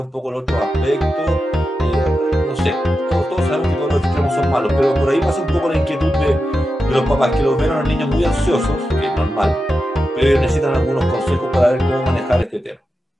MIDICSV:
0, 0, Header, 1, 5, 480
1, 0, Start_track
1, 0, Key_signature, -3, "major"
1, 0, Tempo, 526316
1, 440, Time_signature, 4, 2, 24, 8
1, 11333, End_track
2, 0, Start_track
2, 0, Title_t, "Soft synth lead"
2, 0, Program_c, 0, 80
2, 920, Note_on_c, 0, 75, 101
2, 1160, Note_on_c, 0, 72, 98
2, 1174, Note_off_c, 0, 75, 0
2, 1401, Note_on_c, 0, 70, 88
2, 1415, Note_off_c, 0, 72, 0
2, 1641, Note_on_c, 0, 72, 87
2, 1654, Note_off_c, 0, 70, 0
2, 1881, Note_on_c, 0, 70, 91
2, 1895, Note_off_c, 0, 72, 0
2, 2116, Note_off_c, 0, 70, 0
2, 2121, Note_on_c, 0, 70, 81
2, 2229, Note_off_c, 0, 70, 0
2, 2361, Note_on_c, 0, 72, 90
2, 3284, Note_off_c, 0, 72, 0
2, 3799, Note_on_c, 0, 77, 108
2, 4279, Note_on_c, 0, 73, 103
2, 4293, Note_off_c, 0, 77, 0
2, 4760, Note_on_c, 0, 75, 101
2, 4774, Note_off_c, 0, 73, 0
2, 5240, Note_on_c, 0, 73, 101
2, 5254, Note_off_c, 0, 75, 0
2, 5959, Note_on_c, 0, 72, 86
2, 5973, Note_off_c, 0, 73, 0
2, 6194, Note_off_c, 0, 72, 0
2, 6199, Note_on_c, 0, 70, 88
2, 7843, Note_off_c, 0, 70, 0
2, 8600, Note_on_c, 0, 75, 105
2, 8840, Note_on_c, 0, 72, 98
2, 8853, Note_off_c, 0, 75, 0
2, 9080, Note_on_c, 0, 70, 92
2, 9093, Note_off_c, 0, 72, 0
2, 9319, Note_on_c, 0, 72, 93
2, 9333, Note_off_c, 0, 70, 0
2, 9559, Note_on_c, 0, 70, 92
2, 9573, Note_off_c, 0, 72, 0
2, 9793, Note_off_c, 0, 70, 0
2, 9798, Note_on_c, 0, 70, 83
2, 10040, Note_on_c, 0, 72, 90
2, 10053, Note_off_c, 0, 70, 0
2, 11000, Note_off_c, 0, 72, 0
2, 11333, End_track
3, 0, Start_track
3, 0, Title_t, "Five-string banjo"
3, 0, Program_c, 1, 105
3, 440, Note_on_c, 1, 70, 89
3, 520, Note_off_c, 1, 70, 0
3, 560, Note_on_c, 1, 67, 67
3, 640, Note_off_c, 1, 67, 0
3, 680, Note_on_c, 1, 65, 77
3, 840, Note_off_c, 1, 65, 0
3, 921, Note_on_c, 1, 67, 77
3, 1081, Note_off_c, 1, 67, 0
3, 1160, Note_on_c, 1, 65, 76
3, 1321, Note_off_c, 1, 65, 0
3, 1400, Note_on_c, 1, 63, 82
3, 1560, Note_off_c, 1, 63, 0
3, 1640, Note_on_c, 1, 65, 77
3, 1720, Note_off_c, 1, 65, 0
3, 1760, Note_on_c, 1, 67, 69
3, 1921, Note_off_c, 1, 67, 0
3, 2121, Note_on_c, 1, 72, 72
3, 2281, Note_off_c, 1, 72, 0
3, 2360, Note_on_c, 1, 68, 91
3, 2440, Note_off_c, 1, 68, 0
3, 2480, Note_on_c, 1, 67, 70
3, 2560, Note_off_c, 1, 67, 0
3, 2600, Note_on_c, 1, 65, 79
3, 2760, Note_off_c, 1, 65, 0
3, 2840, Note_on_c, 1, 67, 83
3, 3000, Note_off_c, 1, 67, 0
3, 3081, Note_on_c, 1, 65, 74
3, 3241, Note_off_c, 1, 65, 0
3, 3320, Note_on_c, 1, 63, 84
3, 3480, Note_off_c, 1, 63, 0
3, 3560, Note_on_c, 1, 65, 76
3, 3640, Note_off_c, 1, 65, 0
3, 3680, Note_on_c, 1, 67, 72
3, 3841, Note_off_c, 1, 67, 0
3, 4040, Note_on_c, 1, 72, 75
3, 4200, Note_off_c, 1, 72, 0
3, 4279, Note_on_c, 1, 70, 89
3, 4360, Note_off_c, 1, 70, 0
3, 4400, Note_on_c, 1, 67, 73
3, 4480, Note_off_c, 1, 67, 0
3, 4520, Note_on_c, 1, 65, 76
3, 4680, Note_off_c, 1, 65, 0
3, 4760, Note_on_c, 1, 67, 78
3, 4920, Note_off_c, 1, 67, 0
3, 4999, Note_on_c, 1, 65, 78
3, 5160, Note_off_c, 1, 65, 0
3, 5239, Note_on_c, 1, 63, 85
3, 5400, Note_off_c, 1, 63, 0
3, 5480, Note_on_c, 1, 65, 78
3, 5560, Note_off_c, 1, 65, 0
3, 5599, Note_on_c, 1, 67, 70
3, 5760, Note_off_c, 1, 67, 0
3, 5960, Note_on_c, 1, 72, 75
3, 6120, Note_off_c, 1, 72, 0
3, 6200, Note_on_c, 1, 70, 90
3, 6280, Note_off_c, 1, 70, 0
3, 6321, Note_on_c, 1, 67, 69
3, 6401, Note_off_c, 1, 67, 0
3, 6440, Note_on_c, 1, 65, 77
3, 6600, Note_off_c, 1, 65, 0
3, 6680, Note_on_c, 1, 67, 78
3, 6840, Note_off_c, 1, 67, 0
3, 6920, Note_on_c, 1, 65, 74
3, 7081, Note_off_c, 1, 65, 0
3, 7161, Note_on_c, 1, 63, 81
3, 7321, Note_off_c, 1, 63, 0
3, 7400, Note_on_c, 1, 65, 73
3, 7480, Note_off_c, 1, 65, 0
3, 7521, Note_on_c, 1, 67, 72
3, 7681, Note_off_c, 1, 67, 0
3, 7880, Note_on_c, 1, 72, 73
3, 8040, Note_off_c, 1, 72, 0
3, 8120, Note_on_c, 1, 70, 92
3, 8200, Note_off_c, 1, 70, 0
3, 8240, Note_on_c, 1, 67, 69
3, 8320, Note_off_c, 1, 67, 0
3, 8360, Note_on_c, 1, 65, 75
3, 8520, Note_off_c, 1, 65, 0
3, 8599, Note_on_c, 1, 67, 76
3, 8760, Note_off_c, 1, 67, 0
3, 8840, Note_on_c, 1, 65, 75
3, 9000, Note_off_c, 1, 65, 0
3, 9080, Note_on_c, 1, 63, 85
3, 9240, Note_off_c, 1, 63, 0
3, 9319, Note_on_c, 1, 65, 74
3, 9400, Note_off_c, 1, 65, 0
3, 9439, Note_on_c, 1, 67, 73
3, 9600, Note_off_c, 1, 67, 0
3, 9799, Note_on_c, 1, 72, 73
3, 9960, Note_off_c, 1, 72, 0
3, 10039, Note_on_c, 1, 68, 93
3, 10120, Note_off_c, 1, 68, 0
3, 10159, Note_on_c, 1, 67, 68
3, 10240, Note_off_c, 1, 67, 0
3, 10279, Note_on_c, 1, 65, 77
3, 10440, Note_off_c, 1, 65, 0
3, 10519, Note_on_c, 1, 67, 79
3, 10680, Note_off_c, 1, 67, 0
3, 10759, Note_on_c, 1, 65, 77
3, 10919, Note_off_c, 1, 65, 0
3, 10999, Note_on_c, 1, 63, 88
3, 11160, Note_off_c, 1, 63, 0
3, 11239, Note_on_c, 1, 65, 76
3, 11319, Note_off_c, 1, 65, 0
3, 11333, End_track
4, 0, Start_track
4, 0, Title_t, "Analog polysynth"
4, 0, Program_c, 2, 90
4, 440, Note_on_c, 2, 63, 86
4, 440, Note_on_c, 2, 65, 82
4, 440, Note_on_c, 2, 67, 100
4, 760, Note_off_c, 2, 63, 0
4, 760, Note_off_c, 2, 65, 0
4, 760, Note_off_c, 2, 67, 0
4, 800, Note_on_c, 2, 63, 72
4, 800, Note_on_c, 2, 65, 64
4, 800, Note_on_c, 2, 67, 79
4, 1120, Note_off_c, 2, 63, 0
4, 1120, Note_off_c, 2, 65, 0
4, 1120, Note_off_c, 2, 67, 0
4, 1160, Note_on_c, 2, 63, 74
4, 1160, Note_on_c, 2, 65, 67
4, 1160, Note_on_c, 2, 67, 82
4, 1693, Note_off_c, 2, 63, 0
4, 1693, Note_off_c, 2, 65, 0
4, 1693, Note_off_c, 2, 67, 0
4, 1760, Note_on_c, 2, 63, 72
4, 1760, Note_on_c, 2, 65, 67
4, 1760, Note_on_c, 2, 67, 80
4, 1973, Note_off_c, 2, 63, 0
4, 1973, Note_off_c, 2, 65, 0
4, 1973, Note_off_c, 2, 67, 0
4, 2000, Note_on_c, 2, 63, 75
4, 2000, Note_on_c, 2, 65, 68
4, 2000, Note_on_c, 2, 67, 82
4, 2320, Note_off_c, 2, 63, 0
4, 2320, Note_off_c, 2, 65, 0
4, 2320, Note_off_c, 2, 67, 0
4, 2360, Note_on_c, 2, 60, 76
4, 2360, Note_on_c, 2, 65, 71
4, 2360, Note_on_c, 2, 68, 82
4, 2680, Note_off_c, 2, 60, 0
4, 2680, Note_off_c, 2, 65, 0
4, 2680, Note_off_c, 2, 68, 0
4, 2720, Note_on_c, 2, 60, 70
4, 2720, Note_on_c, 2, 65, 65
4, 2720, Note_on_c, 2, 70, 78
4, 3040, Note_off_c, 2, 60, 0
4, 3040, Note_off_c, 2, 65, 0
4, 3040, Note_off_c, 2, 70, 0
4, 3080, Note_on_c, 2, 60, 86
4, 3080, Note_on_c, 2, 65, 82
4, 3080, Note_on_c, 2, 67, 97
4, 3613, Note_off_c, 2, 60, 0
4, 3613, Note_off_c, 2, 65, 0
4, 3613, Note_off_c, 2, 67, 0
4, 3680, Note_on_c, 2, 60, 73
4, 3680, Note_on_c, 2, 65, 66
4, 3680, Note_on_c, 2, 68, 81
4, 3893, Note_off_c, 2, 60, 0
4, 3893, Note_off_c, 2, 65, 0
4, 3893, Note_off_c, 2, 68, 0
4, 3920, Note_on_c, 2, 60, 78
4, 3920, Note_on_c, 2, 65, 68
4, 3920, Note_on_c, 2, 68, 84
4, 4240, Note_off_c, 2, 60, 0
4, 4240, Note_off_c, 2, 65, 0
4, 4240, Note_off_c, 2, 68, 0
4, 4280, Note_on_c, 2, 61, 74
4, 4280, Note_on_c, 2, 63, 69
4, 4280, Note_on_c, 2, 67, 83
4, 4600, Note_off_c, 2, 61, 0
4, 4600, Note_off_c, 2, 63, 0
4, 4600, Note_off_c, 2, 67, 0
4, 4640, Note_on_c, 2, 61, 74
4, 4640, Note_on_c, 2, 63, 66
4, 4640, Note_on_c, 2, 67, 76
4, 4960, Note_off_c, 2, 61, 0
4, 4960, Note_off_c, 2, 63, 0
4, 4960, Note_off_c, 2, 67, 0
4, 5000, Note_on_c, 2, 61, 75
4, 5000, Note_on_c, 2, 63, 70
4, 5000, Note_on_c, 2, 67, 82
4, 5533, Note_off_c, 2, 61, 0
4, 5533, Note_off_c, 2, 63, 0
4, 5533, Note_off_c, 2, 67, 0
4, 5600, Note_on_c, 2, 61, 76
4, 5600, Note_on_c, 2, 63, 69
4, 5600, Note_on_c, 2, 67, 80
4, 5813, Note_off_c, 2, 61, 0
4, 5813, Note_off_c, 2, 63, 0
4, 5813, Note_off_c, 2, 67, 0
4, 5840, Note_on_c, 2, 61, 77
4, 5840, Note_on_c, 2, 63, 69
4, 5840, Note_on_c, 2, 67, 81
4, 6160, Note_off_c, 2, 61, 0
4, 6160, Note_off_c, 2, 63, 0
4, 6160, Note_off_c, 2, 67, 0
4, 6200, Note_on_c, 2, 58, 76
4, 6200, Note_on_c, 2, 60, 70
4, 6200, Note_on_c, 2, 68, 84
4, 6520, Note_off_c, 2, 58, 0
4, 6520, Note_off_c, 2, 60, 0
4, 6520, Note_off_c, 2, 68, 0
4, 6559, Note_on_c, 2, 63, 78
4, 6560, Note_on_c, 2, 58, 69
4, 6560, Note_on_c, 2, 60, 66
4, 6880, Note_off_c, 2, 58, 0
4, 6880, Note_off_c, 2, 60, 0
4, 6880, Note_off_c, 2, 63, 0
4, 6920, Note_on_c, 2, 58, 86
4, 6920, Note_on_c, 2, 60, 82
4, 6920, Note_on_c, 2, 68, 97
4, 7453, Note_off_c, 2, 58, 0
4, 7453, Note_off_c, 2, 60, 0
4, 7453, Note_off_c, 2, 68, 0
4, 7519, Note_on_c, 2, 60, 79
4, 7519, Note_on_c, 2, 62, 99
4, 7520, Note_on_c, 2, 58, 89
4, 7733, Note_off_c, 2, 58, 0
4, 7733, Note_off_c, 2, 60, 0
4, 7733, Note_off_c, 2, 62, 0
4, 7760, Note_on_c, 2, 58, 90
4, 7760, Note_on_c, 2, 60, 79
4, 7760, Note_on_c, 2, 68, 101
4, 8080, Note_off_c, 2, 58, 0
4, 8080, Note_off_c, 2, 60, 0
4, 8080, Note_off_c, 2, 68, 0
4, 8119, Note_on_c, 2, 63, 87
4, 8119, Note_on_c, 2, 65, 83
4, 8119, Note_on_c, 2, 67, 97
4, 8439, Note_off_c, 2, 63, 0
4, 8439, Note_off_c, 2, 65, 0
4, 8439, Note_off_c, 2, 67, 0
4, 8479, Note_on_c, 2, 65, 65
4, 8479, Note_on_c, 2, 67, 77
4, 8480, Note_on_c, 2, 63, 73
4, 8800, Note_off_c, 2, 63, 0
4, 8800, Note_off_c, 2, 65, 0
4, 8800, Note_off_c, 2, 67, 0
4, 8839, Note_on_c, 2, 63, 74
4, 8839, Note_on_c, 2, 65, 67
4, 8839, Note_on_c, 2, 67, 82
4, 9373, Note_off_c, 2, 63, 0
4, 9373, Note_off_c, 2, 65, 0
4, 9373, Note_off_c, 2, 67, 0
4, 9439, Note_on_c, 2, 63, 72
4, 9439, Note_on_c, 2, 70, 82
4, 9440, Note_on_c, 2, 65, 70
4, 9653, Note_off_c, 2, 63, 0
4, 9653, Note_off_c, 2, 65, 0
4, 9653, Note_off_c, 2, 70, 0
4, 9679, Note_on_c, 2, 63, 78
4, 9679, Note_on_c, 2, 65, 67
4, 9679, Note_on_c, 2, 70, 85
4, 9999, Note_off_c, 2, 63, 0
4, 9999, Note_off_c, 2, 70, 0
4, 10000, Note_off_c, 2, 65, 0
4, 10040, Note_on_c, 2, 60, 77
4, 10040, Note_on_c, 2, 65, 68
4, 10040, Note_on_c, 2, 68, 80
4, 10360, Note_off_c, 2, 60, 0
4, 10360, Note_off_c, 2, 65, 0
4, 10360, Note_off_c, 2, 68, 0
4, 10399, Note_on_c, 2, 60, 70
4, 10399, Note_on_c, 2, 65, 65
4, 10399, Note_on_c, 2, 67, 77
4, 10719, Note_off_c, 2, 60, 0
4, 10719, Note_off_c, 2, 65, 0
4, 10719, Note_off_c, 2, 67, 0
4, 10759, Note_on_c, 2, 60, 85
4, 10759, Note_on_c, 2, 65, 81
4, 10759, Note_on_c, 2, 68, 99
4, 11293, Note_off_c, 2, 60, 0
4, 11293, Note_off_c, 2, 65, 0
4, 11293, Note_off_c, 2, 68, 0
4, 11333, End_track
5, 0, Start_track
5, 0, Title_t, "FM bass"
5, 0, Program_c, 3, 39
5, 440, Note_on_c, 3, 39, 106
5, 530, Note_off_c, 3, 39, 0
5, 680, Note_on_c, 3, 39, 96
5, 770, Note_off_c, 3, 39, 0
5, 920, Note_on_c, 3, 39, 103
5, 1010, Note_off_c, 3, 39, 0
5, 1160, Note_on_c, 3, 39, 92
5, 1250, Note_off_c, 3, 39, 0
5, 1400, Note_on_c, 3, 39, 105
5, 1490, Note_off_c, 3, 39, 0
5, 1640, Note_on_c, 3, 39, 94
5, 1730, Note_off_c, 3, 39, 0
5, 1760, Note_on_c, 3, 39, 94
5, 1850, Note_off_c, 3, 39, 0
5, 1880, Note_on_c, 3, 39, 96
5, 1969, Note_off_c, 3, 39, 0
5, 2120, Note_on_c, 3, 39, 95
5, 2210, Note_off_c, 3, 39, 0
5, 2359, Note_on_c, 3, 41, 116
5, 2449, Note_off_c, 3, 41, 0
5, 2599, Note_on_c, 3, 41, 103
5, 2689, Note_off_c, 3, 41, 0
5, 2839, Note_on_c, 3, 41, 98
5, 2929, Note_off_c, 3, 41, 0
5, 3079, Note_on_c, 3, 41, 101
5, 3169, Note_off_c, 3, 41, 0
5, 3319, Note_on_c, 3, 41, 95
5, 3409, Note_off_c, 3, 41, 0
5, 3559, Note_on_c, 3, 41, 93
5, 3649, Note_off_c, 3, 41, 0
5, 3679, Note_on_c, 3, 41, 100
5, 3769, Note_off_c, 3, 41, 0
5, 3800, Note_on_c, 3, 41, 96
5, 3889, Note_off_c, 3, 41, 0
5, 4040, Note_on_c, 3, 41, 101
5, 4130, Note_off_c, 3, 41, 0
5, 4279, Note_on_c, 3, 39, 99
5, 4369, Note_off_c, 3, 39, 0
5, 4520, Note_on_c, 3, 39, 95
5, 4610, Note_off_c, 3, 39, 0
5, 4760, Note_on_c, 3, 39, 101
5, 4850, Note_off_c, 3, 39, 0
5, 4999, Note_on_c, 3, 39, 98
5, 5089, Note_off_c, 3, 39, 0
5, 5240, Note_on_c, 3, 39, 99
5, 5330, Note_off_c, 3, 39, 0
5, 5480, Note_on_c, 3, 39, 93
5, 5570, Note_off_c, 3, 39, 0
5, 5599, Note_on_c, 3, 39, 96
5, 5689, Note_off_c, 3, 39, 0
5, 5720, Note_on_c, 3, 39, 97
5, 5810, Note_off_c, 3, 39, 0
5, 5960, Note_on_c, 3, 39, 97
5, 6050, Note_off_c, 3, 39, 0
5, 6200, Note_on_c, 3, 32, 96
5, 6290, Note_off_c, 3, 32, 0
5, 6440, Note_on_c, 3, 32, 94
5, 6530, Note_off_c, 3, 32, 0
5, 6680, Note_on_c, 3, 32, 92
5, 6770, Note_off_c, 3, 32, 0
5, 6920, Note_on_c, 3, 32, 102
5, 7010, Note_off_c, 3, 32, 0
5, 7160, Note_on_c, 3, 32, 99
5, 7250, Note_off_c, 3, 32, 0
5, 7400, Note_on_c, 3, 32, 100
5, 7490, Note_off_c, 3, 32, 0
5, 7520, Note_on_c, 3, 32, 95
5, 7610, Note_off_c, 3, 32, 0
5, 7640, Note_on_c, 3, 32, 102
5, 7729, Note_off_c, 3, 32, 0
5, 7880, Note_on_c, 3, 32, 95
5, 7970, Note_off_c, 3, 32, 0
5, 8120, Note_on_c, 3, 39, 102
5, 8210, Note_off_c, 3, 39, 0
5, 8360, Note_on_c, 3, 39, 99
5, 8449, Note_off_c, 3, 39, 0
5, 8600, Note_on_c, 3, 39, 99
5, 8690, Note_off_c, 3, 39, 0
5, 8840, Note_on_c, 3, 39, 93
5, 8929, Note_off_c, 3, 39, 0
5, 9080, Note_on_c, 3, 39, 103
5, 9170, Note_off_c, 3, 39, 0
5, 9320, Note_on_c, 3, 39, 93
5, 9410, Note_off_c, 3, 39, 0
5, 9439, Note_on_c, 3, 39, 92
5, 9529, Note_off_c, 3, 39, 0
5, 9559, Note_on_c, 3, 39, 96
5, 9649, Note_off_c, 3, 39, 0
5, 9799, Note_on_c, 3, 39, 92
5, 9889, Note_off_c, 3, 39, 0
5, 10040, Note_on_c, 3, 41, 116
5, 10129, Note_off_c, 3, 41, 0
5, 10280, Note_on_c, 3, 41, 102
5, 10370, Note_off_c, 3, 41, 0
5, 10519, Note_on_c, 3, 41, 104
5, 10609, Note_off_c, 3, 41, 0
5, 10760, Note_on_c, 3, 41, 100
5, 10850, Note_off_c, 3, 41, 0
5, 11000, Note_on_c, 3, 41, 96
5, 11089, Note_off_c, 3, 41, 0
5, 11239, Note_on_c, 3, 41, 96
5, 11329, Note_off_c, 3, 41, 0
5, 11333, End_track
0, 0, End_of_file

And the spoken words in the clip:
un poco el otro aspecto. Eh, no sé, todos, todos, sabemos que todos los extremos son malos, pero por ahí pasa un poco la inquietud de, de los papás, que los ven a los niños muy ansiosos, que es normal, pero ellos necesitan algunos consejos para ver cómo manejar este tema.